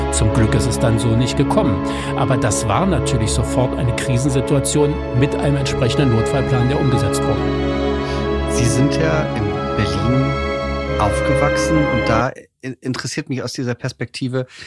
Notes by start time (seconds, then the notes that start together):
Already playing: C#2 C#3 C#4 E4 G#4 C#5 E5
0.28 C#2 C#3 C#4 E4 A4 C#5 E5
0.73 C#4 E4 A4
1.16 C#2 C#3 C#4 E4 A4
1.61 C#3 C#4 E4 A4 C6
2.05 C#2 C#3 C#4 E4 A4
2.50 C#4 E4 A4
2.93 C#2 C#3 C#4 E4 A4
3.38 C#4 E4 A4
3.82 C#2 C#3 C#4 E4 A4
4.26 C#3 C#4 E4 A4
4.70 C#2 C#3 C#4 E4 A4 A5
5.14 C#4 E4 A4
5.58 C#2 C#3 G#3 E4 G#4 C#5 E5 G#5 C#6 B6
6.04 C#3
6.47 C#3 G#5 G#6
6.90 C#3 C#5 E5 C#6
7.35 C#3 F#4 D#5 F#5
7.80 C#4
8.23 C#3 E4 C#5 E5
8.68 C#3 E5
9.11 C#3 G#4 F#5 G#5
9.55 C#3 E5 E6
10.00 C#3 C#5 C#6
10.44 C#4
10.87 C#2 C#3 D#3 D#4 C5 D#5 C6 D#6
11.32 C#3
11.76 C#3 G#5 C6